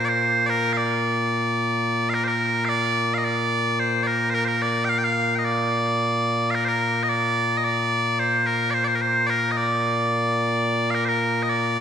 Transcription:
bagpipes
Already playing: A#2 A#3
0.05 C5 D5
0.46 A#4 D5
0.73 F5
0.77 D5
2.10 F5
2.14 A#4
2.24 A#4 C5
2.65 D5 F5
3.14 D#5 F5
3.25 D5
3.79 C5
4.03 A#4 D5
4.30 C5
4.34 A#4
4.45 A#4 C5
4.62 D5
4.85 G5
4.89 F5
4.98 G5
5.04 F5
5.35 D#5 G5
5.45 D5
6.51 F5
6.55 A#4
6.65 A#4 C5
7.03 D#5
7.09 D5
7.58 D#5
7.64 D5
8.19 C5
8.46 A#4
8.70 C5 D5
8.84 C5 D5
8.95 A#4
9.02 C5
9.27 A#4 D5
9.51 D#5
9.57 D5
10.91 A#4 F5
11.05 A#4 C5
11.43 D#5
11.50 D5

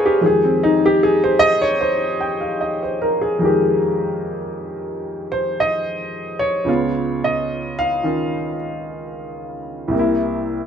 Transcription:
grand piano
Already playing: A#2 G#3 C4 C#4 G#4 A#4 B4 C5 C#5 D#5 F5 G5
0.06 G4
0.21 F2 D#3 G#3 G4
0.26 G#4
0.44 C4
0.63 D#4
0.86 G4
1.03 G#4
1.24 C5
1.39 D#5
1.62 C#5
1.81 C5
2.21 G5
2.41 F5
2.61 D#5
2.83 C5
3.02 A#4
3.21 G#4
3.39 F2 D#3
3.43 G#3 G4
5.32 C5
5.60 D#5
6.39 C#5
6.64 C#2 C#3 B3
6.68 F4
7.24 D#5
7.79 F5
8.03 D#3 C#4 F4
9.88 C2 C3
9.94 A#3
9.99 E4

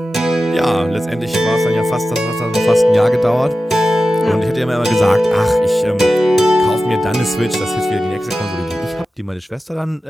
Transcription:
twelve-string acoustic guitar
Already playing: E3 E4 B4
0.14 E3 B3 E4 G#4
1.33 E3 A4
2.16 C#5
2.54 A3 B4
2.94 C#4
3.71 E3 A4
4.85 A3 B4
5.24 A4
5.99 D3 F#3 A3 F#4 B4
6.38 A4
7.14 F#3 G#4
7.54 F#4
8.31 E3 G#4
8.70 E4

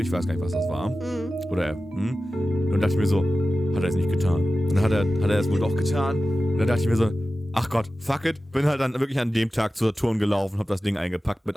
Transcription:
marimba
Already playing: F#2
0.15 A3
0.34 A4
0.53 D#5
0.72 D#4
0.92 E4
1.12 D#4
1.31 D#5
1.50 D#4
1.72 A3
1.91 B3
2.12 A3
2.33 F#2 C#3 A3 C#4 F#4 A4
2.40 F#2 C#3 A3 C#4 F#4 A4
2.47 A3 C#4 F#4 A4
2.52 F#2 C#3 C#4 F#4 A4
2.59 C#3 A3 C#4 F#4 A4
2.67 F#2 C#3 A3 C#4 F#4 A4
2.75 F#2 C#3 A3 C#4 F#4 A4
2.82 A3 C#4 F#4 A4
2.87 F#2 C#3 F#4 A4
2.93 C#3 A3 C#4 A4
2.98 F#2 A3 F#4
3.02 C#3 C#4 F#4 A4
3.09 F#2 A3 C#4 F#4 A4
3.13 C#3 C#4 A4
3.18 C#3 A3 F#4
3.24 F#2 A3 C#4 A4
3.28 C#3 F#4 A4
3.33 F#2 A3 C#4 F#4
3.38 C#3 C#4 A4
3.43 F#2 A3 F#4 A4
3.48 C#3 C#4 F#4 A4
3.54 F#2 A3 C#4
3.58 C#3 A3 F#4 A4
3.63 C#4 F#4 A4
3.68 F#2 C#3 A3 C#4
3.73 C#3 F#4 A4
3.78 F#2 A3 C#4 F#4 A4
3.85 C#3 A3 C#4 A4
3.89 F#2 F#4
3.94 C#3 A3 C#4 F#4 A4
4.00 F#2 C#3 A3 C#4 F#4 A4
4.09 F#2 C#3 C#4 F#4 A4
4.14 A3 F#4 A4
4.19 F#2 C#3 A3 C#4
4.23 C#4 F#4 A4
4.29 C#3 A3 F#4 A4
4.34 F#2 C#3 C#4 F#4
4.38 A3 A4
4.43 F#2 C#3 A3 C#4 F#4 A4
4.50 A3 C#4 F#4 A4
4.55 F#2 C#3 C#4 F#4
4.61 C#3 A3 A4
4.66 F#2 A3 C#4 F#4 A4
4.72 C#3 C#4 F#4 A4
4.77 F#2 C#3 A3 F#4
4.82 C#4 A4
4.87 F#2 C#3 A3 C#4 F#4 A4
4.94 C#3 A3 F#4 A4
4.99 F#2 C#4 F#4
5.04 C#3 A3 C#4 A4
5.09 F#2 A3 F#4 A4
5.15 C#3 C#4 F#4 A4
5.21 F#2 C#3 A3 C#4 F#4
5.26 A4
5.30 F#2 C#3 A3 C#4 F#4 A4
5.36 A3 C#4 F#4
5.40 F#2 C#3 F#4 A4
5.46 C#3 A3 C#4 F#4 A4
5.54 F#2 C#3 A3 C#4 F#4 A4
5.62 A3 C#4 F#4 A4
5.67 F#2 C#3 C#4 A4
5.72 A3 F#4
5.76 F#2 C#3 C#4 A4
5.80 A3 F#4
5.84 F#2 C#3 C#4 F#4 A4
5.91 C#3 A3 C#4 F#4 A4
5.98 F#2 A3 C#4 F#4 A4
6.03 C#3 A3 A4
6.08 F#2 C#4 F#4
6.12 C#3 A3 C#4 F#4 A4
6.21 F#2 C#3 A3 C#4 F#4 A4
6.27 C#3 F#4 A4
6.32 F#2 A3 C#4 A4
6.37 C#3 A3 C#4 F#4
6.41 F#2 F#4 A4
6.47 C#3 A3 C#4 A4
6.52 F#2 C#4 F#4 A4
6.57 C#3 A3 F#4
6.63 F#2 C#3 A3 C#4 F#4 A4
6.70 F#2 C#3 A3 C#4 F#4 A4
6.78 C#4 F#4 A4

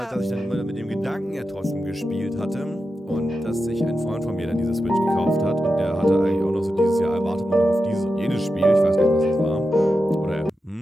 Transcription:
felt piano
0.15 G2
0.53 D3
0.90 G3
1.64 D3
2.01 A#3
2.38 G3
3.10 D#2
3.45 A#2
3.80 D#3
4.51 A#2
4.90 G3 A#5
5.07 G5
5.26 D#3 D#5
5.64 D5
6.02 G2 D4 A#4
6.40 G3
6.78 A#3 A#4
7.16 G3
7.52 A#3 A#4 D5
7.92 G3
8.28 D3
8.62 G3 D5
8.98 D#2 G4 C5
9.39 D#3
9.73 G3 A#4
10.10 D#3
10.45 G4

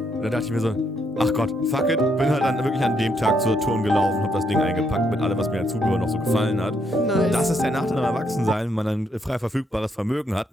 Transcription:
felt piano
Already playing: G#2 D#3 C4 A#4 C5 D#5
0.12 C4
0.33 D#3
0.53 C4
0.75 D#3
0.96 C4
1.16 D#3 D#4 C5
1.38 C4
1.59 D#3
1.79 C4 D5
1.98 C3 G4 D#5
2.20 D#4 F5
2.41 G3 G5
2.63 D#4
2.82 G3 G5
3.04 D#4
3.25 G3 D5 D#5 A5
3.46 D#4
3.68 G3
3.90 D#4 G5
3.96 A5
4.02 G5
4.11 G3
4.32 D#4
4.54 D#2 A#4 D#5 G5
4.76 D#3
4.96 A#2 F5
5.18 D#3
5.38 G3 D#5
5.60 D#3
5.82 A#2 G5
6.04 D#3
6.26 A#2 D#4 G4 C5
6.49 D#3
6.70 G3
6.93 D#3 D5
7.15 F2 G4 A4 D#5
7.37 A3 F5
7.59 C3 G5
7.82 A3
8.03 C4 G5
8.26 A3
8.47 C3 A5

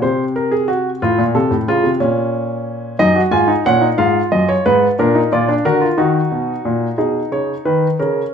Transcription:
grand piano
0.02 C3 C5
0.36 A#4
0.52 G#4
0.68 F#4
1.02 A2 F4
1.18 A#2
1.35 C3 A4
1.51 A2
1.68 C#3 F4
1.84 C3
2.00 A#2 C#4
2.99 F#2 D#4 D#5
3.16 F#4
3.31 G#2 F4 G#5
3.48 D#4
3.66 A#2 C#4 F#5
3.81 D#4
3.98 G#2 F4 F5
4.32 F#2 D#5
4.49 C#5
4.66 G#2 B4
4.99 A#2 D4 A#4
5.15 D#4
5.32 A#2 F4 D5
5.49 D4
5.65 D3 F#4 A#4
5.81 F4
5.98 D#3 D#4 F#4
6.32 B2
6.65 A#2
6.98 B2 D#4 G#4
7.32 C#3 C#5
7.65 D#3 B4
7.99 C#3 C#4 A#4

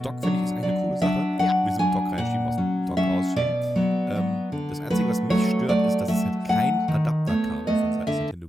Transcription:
nylon-string guitar
Already playing: B2
0.23 F#3 D4 C#5
0.63 F#3 D4 D5
1.02 F#3 D4 E5
1.39 F#3 D4 F#5
1.79 F#3 D4 G#5
2.18 A#2 F#5
2.58 F#3 C#4
2.97 F#3 C#4 E5
3.36 B2 D5
3.76 F#3 B3
4.15 F#3 B3
4.52 D3
4.90 F#3 A3 B4
5.30 F#3 A3 C#5
5.69 F#3 A3 D5
6.08 F#3 A3 E5
6.49 F#3 A3 F#5
6.88 D#3
7.27 A3 B3 C#5
7.67 A3 B3 D#5
8.07 D3 E5

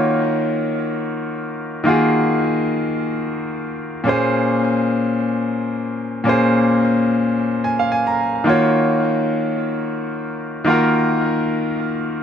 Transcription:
grand piano
Already playing: D#3 A#3 F4 F#4 C#5
1.84 D#3 A#3 F4 F#4
1.89 G#4
4.04 A#2 A#3 C#4 G#4
4.09 C5
6.24 A#2 A#3 C#4 G#4
6.29 C5
7.64 G#5
7.79 F5
7.92 G#5
8.07 A#5
8.44 D#3 A#3 F4 F#4
8.49 C#5
10.65 D#3 A#3 F4 F#4
10.70 A#4

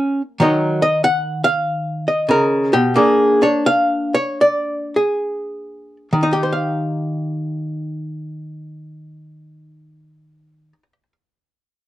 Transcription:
hollow-body jazz guitar
Already playing: A#3 C#4 G#4
0.40 D#3 F#3 C#5 D#5
0.82 D#5
1.04 F#5
1.44 F5
2.08 D#5
2.29 C#3 A#4
2.73 B2 G4
2.96 A#3 D4 G#4
3.42 D4 C#5
3.66 F5
4.14 C#5
4.41 D5
4.96 G#4
6.13 D#3
6.23 D#4
6.33 G4
6.43 C5
6.53 F5

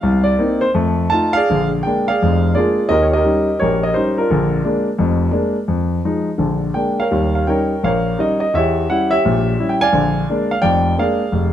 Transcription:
grand piano
Already playing: F5
0.03 C2
0.24 D5
0.38 A#3 C4 D#4
0.61 C5
0.74 F2 A3
1.10 A3 D#4 F4 A5
1.33 G#4 D5 F5
1.50 A#1 D3
1.83 G#3 A#3 D4 G5
2.08 G#4 D5 F5
2.22 F1 F2
2.55 G#3 A#3 D4 F4 G#4 D5
2.89 D#2 G4 A#4 D#5
3.02 C#5
3.13 G4 A#4 D#5
3.24 G3 C#4 D#4
3.60 A#1 G4 A#4 C#5
3.83 D#5
3.94 G3 C#4 D#4 C5
4.18 D4 F4 A#4
4.30 A#1 D3
4.64 G#3 A#3 D4
4.99 F1 F2
5.31 G#3 A#3 D4
5.68 F2
6.05 F3 G#3 D#4
6.38 A#1 D3
6.74 G#3 A#3 D4 G5
7.00 A#4 C#5 F5
7.11 D#2 G3
7.35 F5
7.47 G3 C#4 D#4 A#4 C#5 G5
7.83 A#1 A#4 C#5 F5
8.19 G3 C#4 D#4 D#5
8.40 D#5
8.54 E2 G4 C#5 E5
8.90 G3 C#4 E4 F#5
9.11 G4 C#5 E5
9.25 A#1 A#2
9.60 G3 C#4 E4
9.69 G5
9.81 D5 F5 G#5
9.93 A#1 D3
10.29 G#3 A#3 D4
10.51 F5
10.62 F1 F2 D5 G5
10.98 G#3 A#3 D4 G#4 D5 F5
11.32 F1

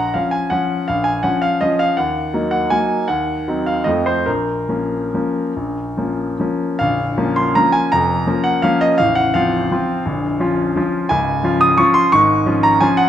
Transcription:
grand piano
Already playing: A#1 F#5
0.14 F3 C#4 F5
0.31 G#5
0.50 F3 C#4 F#5
0.88 A#1 F5
1.04 G#5
1.23 F3 C#4 F#5
1.42 F5
1.61 F3 C#4 D#5
1.79 F5
1.97 D#2 F#5
2.34 F#3 A#3 D#4
2.51 F#5
2.70 F#3 A#3 D#4 G#5
3.08 D#2 F#5
3.48 F#3 C4 D#4
3.66 F5
3.84 F2 F3 A3 C4 D#5
4.06 C5
4.26 A#1 A#4
4.69 F3 A#3 C#4
5.14 F3 A#3 C#4
5.56 A#1
5.97 F3 A#3 C#4
6.40 F3 A#3 C#4
6.79 A#0 A#1 F5
7.17 F3 A#3 C#4
7.36 C6
7.55 F3 A#3 C#4 A#5
7.72 G#5
7.92 F1 F2 A#5
8.27 F3 A#3 C#4
8.44 F#5
8.62 F3 A#3 C#4 F5
8.81 D#5
8.98 A0 A1 F5
9.15 F#5
9.34 F3 C4 F4 F5
9.71 F3 C4 F4
10.05 A#0 A#1
10.40 F3 C#4 F4
10.76 F3 C#4 F4
11.09 C#1 C#2 G#5
11.44 F3 C#4 F4
11.61 D#6
11.78 F3 C#4 F4 C#6
11.94 C6
12.12 G#1 G#2 C#6
12.46 F3 C#4 F4
12.63 A#5
12.80 F3 C#4 F4 G#5
12.97 F#5

